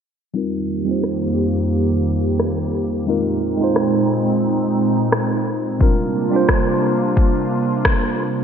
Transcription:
0.34 analog synth pad F2 D#3 A#3 G4, tine electric piano G3 C4 D#4 F4 A#4
0.85 tine electric piano G3 C4 D#4
0.89 tine electric piano F4 C5
1.04 cross-stick
2.40 cross-stick
3.07 analog synth pad A#2 G#3 C4 D#4, tine electric piano G#3 C4 D#4 F4 A#4
3.57 tine electric piano G#3 C4 D#4
3.62 tine electric piano F4 C5
3.76 cross-stick
5.12 cross-stick
5.79 analog synth pad C3 A#3 D4 F4, tine electric piano G3 C4 D4 F4 A#4, kick
6.30 tine electric piano G3 C4 D4
6.35 tine electric piano F4 C5
6.49 kick, cross-stick
7.17 kick
7.85 kick, cross-stick

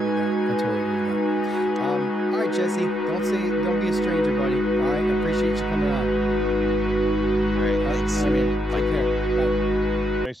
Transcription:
Already playing: analog synth pad G#3 D#4 F#4 B4, synth texture G#5 G#6
1.84 analog synth bass G#1, analog synth pad G#3

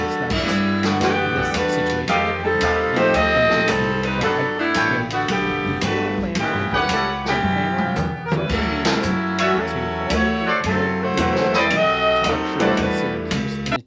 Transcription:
Already playing: upright bass E2, saxophone section G3 D4 F#4 A4
0.30 saxophone section G3 B3 D4 E4, kick, crash
0.47 upright bass G2, hi-hat pedal
0.83 saxophone section D3 G3 B3 F#4, snare, ride
1.00 upright bass F#2, saxophone section D3 B3 F#4 G4, grand piano E3 A3 B3 D4 F#5, kick, snare, ride
1.37 trumpet section G4 A4 D5 F#5, kick
1.54 upright bass E2, saxophone section G3 D4 F#4 B4, kick, hi-hat pedal, ride
1.90 ride
2.08 upright bass F2, saxophone section D#3 A3 C4 G4, trumpet section G4 A4 D#5 F5, kick, ride
2.43 saxophone section G3 C4 D#4 A4
2.61 upright bass D#2, trumpet section G4 A4 D#5 F5, kick, hi-hat pedal, ride
2.96 grand piano F3 A3 C4 D#4 G4, saxophone section A3 D#4 G4 C5, ride
3.14 upright bass D2, saxophone section C4 G4 A4 D#5, kick, ride
3.50 grand piano F3 A3 C4 D#4 G4, snare
3.68 upright bass C2, saxophone section G3 C4 D#4 A4, kick, hi-hat pedal, ride
4.03 saxophone section G3 C4 D#4 B4, ride
4.21 upright bass G1, saxophone section F#3 B3 D4 A4, trumpet section A4 B4 C#5 F#5, kick, ride
4.58 saxophone section A3 B3 D4 E4
4.74 upright bass A1, trumpet section A4 B4 C#5 G5, kick, hi-hat pedal, ride
5.10 saxophone section D3 A3 B3 F#4, ride
5.28 upright bass B1, saxophone section D3 A3 B3 G4, kick, ride
5.47 upright bass G1
5.65 upright bass F#1
5.81 upright bass G1, saxophone section A3 D4 F#4 B4, kick, hi-hat pedal, ride
6.18 kick
6.35 upright bass A1, saxophone section B3 C#4 G4, kick, ride
6.39 saxophone section E3
6.53 upright bass G1
6.71 upright bass E1, saxophone section G3 C#4 E4 B4, trumpet section G4 B4 C#5 F#5, kick
6.89 upright bass C#2, saxophone section G3 C#4 E4 A4, kick, hi-hat pedal, ride
7.25 saxophone section E3 B3 C#4 G4, snare
7.42 upright bass F#2, mid tom
7.78 mid tom
7.96 upright bass E2, hi-hat pedal, high tom
8.25 saxophone section A#4
8.31 saxophone section G3 C#4 E4 B4, high tom
8.49 upright bass D2, saxophone section F#3 C#4 E4 A4, kick, crash
8.85 saxophone section F#3 A3 C#4 E4, snare, ride
9.03 upright bass F#2, hi-hat pedal
9.38 saxophone section E3 A3 C#4 F#4, trumpet section F#4 C#5 D5 E5, ride
9.57 upright bass E2, saxophone section F#3 C#4 E4 A4, kick
10.10 upright bass D2, saxophone section A3 E4 F#4 C#5, kick, hi-hat pedal, ride
10.46 trumpet section F#4 A4 C5 D5
10.64 upright bass F#2, saxophone section F#3 C4 E4 A4, kick, ride
11.02 saxophone section A3 E4 F#4 C5
11.17 upright bass E2, grand piano E3 F#3 A3 C4 F#4, kick, hi-hat pedal, ride
11.35 snare
11.53 trumpet section A4 B4 C5 D#5, snare
11.57 saxophone section C4 E4 G4 D5
11.70 upright bass B1, kick, ride
11.74 saxophone section C4 F#4 A4 D#5
12.24 upright bass D#2, kick, hi-hat pedal, ride
12.29 saxophone section F#3 C4 D#4 A4
12.59 grand piano E3 G3 A3 D4 E4, trumpet section G4 A4 D5 F#5, ride
12.64 saxophone section A3 D#4 F#4 C5
12.77 upright bass E2, kick, ride
12.82 saxophone section G3 D4 F#4 B4
13.31 upright bass C#2, kick, hi-hat pedal, ride
13.66 ride
13.72 saxophone section D4 G4 B4 E5

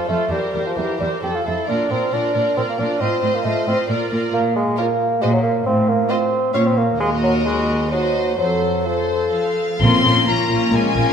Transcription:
0.08 cello section F2, bassoon A3, viola section F4, violin section A4 C5
0.31 cello section E2, bassoon G3, viola section G4, violin section A#4 C5
0.54 cello section E2, viola section G4, violin section A#4 C5
0.66 bassoon F3
0.77 cello section E2, bassoon E3, viola section G4, violin section A#4 C5
0.99 cello section E2, bassoon G3, viola section G4, violin section A#4 C5
1.22 cello section F2, bassoon G4, violin section A4 C5, viola section A4
1.35 bassoon F4
1.44 cello section F2, bassoon E4, violin section A4 C5, viola section A4
1.67 cello section A#2, bassoon D4, viola section F4, violin section A#4 D5
1.90 cello section A#2, bassoon C4, viola section F4, violin section A#4 D5
2.12 cello section A#2, bassoon D4, viola section F4, violin section A#4 D5
2.34 cello section A#2, viola section F4, violin section A#4 D5
2.56 cello section A#2, bassoon C4, viola section F4, violin section A#4 D5
2.69 bassoon A#3
2.78 cello section A#2, bassoon D4, viola section F4, violin section A#4 D5
3.00 cello section A2, bassoon C4, viola section F4, violin section C5 D#5
3.22 cello section A2, viola section F4, violin section C5 D#5
3.35 bassoon A#3
3.44 cello section A2, bassoon A3, viola section F4, violin section C5 D#5
3.67 cello section A2, bassoon C4, viola section F4, violin section C5 D#5
3.89 cello section A#2, viola section F4, violin section A#4 D5
4.11 cello section A#2, viola section F4, violin section A#4 D5
4.33 cello section A#2, bassoon A#3
4.56 bassoon G#3
4.77 bassoon A#3, viola section F4, violin section A#4 C#5
5.22 cello section A#2, bassoon G#3, viola section F#4, violin section C5 D#5
5.33 bassoon F#3
5.43 bassoon A#3
5.66 cello section A2, bassoon C4
5.89 bassoon A#3
6.09 bassoon C4, viola section F4, violin section C5 D#5
6.54 cello section A#2, bassoon C#4, viola section F4, violin section C#5 F5
6.66 bassoon C4
6.78 bassoon A#3
6.99 cello section D#2, bassoon G#3, viola section F#4, violin section A#4 D#5
7.23 bassoon F#3
7.46 bassoon G#3
7.90 bassoon F#3, viola section F#4, violin section C5 D#5
8.38 cello section F2, bassoon F#3, viola section A4, violin section C5
8.85 bassoon F3, viola section A4, violin section C5
9.33 cello section F3, violin section F5
9.80 double bass section A#1, timpani A#2, viola section A#3 C#4, cello section C4, french horn section C#4 F4, violin section F4 A#4 C6
10.04 double bass section A#1, viola section A#3 C#4, violin section F4 A#4
10.27 double bass section A#1, cello section A#3, viola section A#3 C#4, french horn section C#4 F4, violin section F4 A#4 A#5
10.50 double bass section A#1, viola section A#3 C#4, violin section F4 A#4
10.72 double bass section A#1, cello section G#3, viola section A#3 C#4, french horn section C4, violin section F4 A#4 G#5
10.95 double bass section A#1, viola section A#3 C#4, violin section F4 A#4

